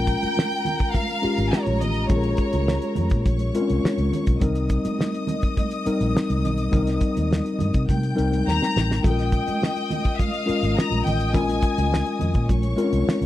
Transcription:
Already playing: A#1 G#3 C#4 F4 A#4 G5 A#5
0.07 kick, closed hi-hat
0.23 muted fingered electric bass stroke, closed hi-hat, high conga
0.37 snare, high conga
0.51 closed hi-hat, muted conga
0.65 closed hi-hat, high conga, low conga
0.79 kick, closed hi-hat
0.92 F5, kick, closed hi-hat, high conga
1.08 closed hi-hat, muted conga
1.22 G#3 C#4 F4 G4, muted fingered electric bass stroke, closed hi-hat
1.38 G#1, closed hi-hat, high conga
1.50 C#5, snare, muted conga
1.66 A#1, closed hi-hat, high conga
1.80 A1 D#5, closed hi-hat, low conga
1.94 closed hi-hat
2.08 A#1 G#3 C#4 F4 G#4 C#5, kick, closed hi-hat, muted conga, low conga
2.16 A#4
2.23 closed hi-hat, muted conga
2.37 kick, closed hi-hat
2.53 C#2, closed hi-hat, high conga
2.68 snare, muted conga, high conga
2.82 closed hi-hat, muted conga
2.95 F2, closed hi-hat, high conga, low conga
3.10 A#2, kick, closed hi-hat
3.25 A#1 C#5 C#6, kick, closed hi-hat, high conga
3.39 closed hi-hat, muted conga
3.54 G#3 C4 F4 A#4, closed hi-hat
3.61 C#4
3.69 C2, closed hi-hat, high conga
3.84 snare, muted conga
3.98 C#2, closed hi-hat, muted conga, high conga
4.13 closed hi-hat, low conga
4.27 B1, kick, closed hi-hat
4.40 C2 G3 C4 D#4 A#4 D#5 D#6, kick, closed hi-hat, muted conga, low conga
4.55 closed hi-hat
4.69 kick, closed hi-hat
4.85 muted fingered electric bass stroke, closed hi-hat, high conga
4.99 snare, muted conga, high conga
5.14 closed hi-hat, muted conga
5.27 closed hi-hat, high conga, low conga
5.42 kick, closed hi-hat
5.57 kick, closed hi-hat, muted conga, high conga
5.71 closed hi-hat
5.85 G3 C4 D#4 A#4, muted fingered electric bass stroke, closed hi-hat
6.00 A#1, closed hi-hat, high conga
6.17 snare
6.30 C2, closed hi-hat, muted conga, high conga
6.45 B1, closed hi-hat, low conga
6.58 closed hi-hat
6.71 C2 G3 C4 D#4 A#4, kick, closed hi-hat, low conga
6.86 snare, closed hi-hat, muted conga
7.01 kick, closed hi-hat
7.17 D#2, closed hi-hat, high conga
7.31 snare, muted conga, high conga
7.45 closed hi-hat, muted conga
7.59 G2, closed hi-hat, high conga, low conga
7.74 C3, kick, closed hi-hat
7.89 C3 G5 G6, kick, closed hi-hat, muted conga, high conga
8.03 closed hi-hat
8.15 C2 G3 C4 D#4 A#4, closed hi-hat
8.32 closed hi-hat, high conga
8.47 D#2 A#5, snare, muted conga
8.61 snare, high conga
8.76 A1, snare, low conga
8.91 snare
9.02 A#1 G#3 C#4 F4 A4 D#5 G5 D#6, kick, closed hi-hat, muted conga, low conga
9.10 A#4
9.19 snare, closed hi-hat
9.32 kick, closed hi-hat
9.48 muted fingered electric bass stroke, closed hi-hat, high conga
9.62 snare, high conga
9.76 closed hi-hat, muted conga
9.90 closed hi-hat, high conga, low conga
10.04 kick, closed hi-hat
10.14 E5
10.19 F5, kick, closed hi-hat, muted conga, high conga
10.33 closed hi-hat
10.46 G#3 C#4 F4 A#4, muted fingered electric bass stroke, closed hi-hat
10.63 G#1, closed hi-hat, high conga
10.77 A#5, snare, muted conga
10.91 A#1, closed hi-hat, muted conga, high conga
11.04 A1 G5, closed hi-hat, low conga
11.20 closed hi-hat
11.33 A#1 G#3 C#4 F4 A#4 G#5, kick, closed hi-hat, muted conga, low conga
11.48 closed hi-hat, muted conga
11.62 kick, closed hi-hat
11.78 C#2, closed hi-hat, high conga
11.92 snare, high conga
12.06 closed hi-hat, muted conga
12.20 F2, closed hi-hat, high conga, low conga
12.34 A#2, kick, closed hi-hat
12.49 A#1 C#5 C#6, kick, closed hi-hat, muted conga, high conga
12.63 closed hi-hat, muted conga
12.76 G#3 C4 F4 A#4, closed hi-hat
12.84 C#4
12.93 C2, closed hi-hat, high conga
13.07 muted fingered electric bass stroke, snare, muted conga
13.21 C#2, closed hi-hat, muted conga, high conga

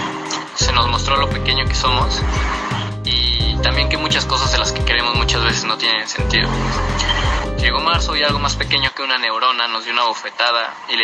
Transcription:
Already playing: D#3 G3 C4 D#4 G4 C5
0.12 closed hi-hat
0.26 closed hi-hat
0.47 closed hi-hat
0.60 F1 F3 G#3 C4 D#4 G4 B4, kick, closed hi-hat
0.82 closed hi-hat
0.95 closed hi-hat
1.16 F1 F3 G#3 C4 D#4 G4 C5, closed hi-hat
1.31 snare, closed hi-hat
1.50 closed hi-hat
1.66 kick, closed hi-hat
1.85 G1 F3 G#3 C4 D#4 G4, closed hi-hat
1.99 F3 G#3 C4 D#4 G4, kick, closed hi-hat
2.20 kick, closed hi-hat
2.36 kick, closed hi-hat
2.54 closed hi-hat
2.71 G#1, snare, closed hi-hat
2.91 closed hi-hat
3.05 B1, closed hi-hat
3.26 closed hi-hat
3.40 C2 D#3 G3 C4 D#4 G4 C5, kick, closed hi-hat
3.59 C5
3.74 D#5, closed hi-hat
3.95 C2, closed hi-hat
4.10 snare, closed hi-hat
4.29 closed hi-hat
4.45 D#5, kick, closed hi-hat
4.65 A#1 D#3 G3 C4 D#4 G4, closed hi-hat
4.80 kick, closed hi-hat
5.00 closed hi-hat
5.14 C2 D#3 G3 C4 D#4 G4, kick, closed hi-hat
5.33 closed hi-hat
5.50 snare, closed hi-hat
5.70 closed hi-hat
5.84 closed hi-hat
6.05 closed hi-hat
6.18 F1 F3 G#3 C4 D4 D#4 G4 G#4 B4 D5, kick, closed hi-hat
6.53 closed hi-hat
6.74 F1 F3 G#3 C4 D#4 G4 C5, closed hi-hat
6.89 snare, closed hi-hat
7.08 closed hi-hat
7.24 kick, closed hi-hat
7.42 G1 F3 G#3 C4 D#4 G4, closed hi-hat
7.57 F3 G#3 C4 D#4 G4, kick, closed hi-hat
7.79 closed hi-hat
7.94 kick, closed hi-hat
8.13 closed hi-hat
8.29 G#1, snare, closed hi-hat
8.49 closed hi-hat
8.62 B1, closed hi-hat
8.85 closed hi-hat

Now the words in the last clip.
se nos mostró lo pequeño que somos y también que muchas cosas de las que queremos muchas veces no tienen sentido. Llegó marzo y algo más pequeño que una neurona nos dio una bofetada y le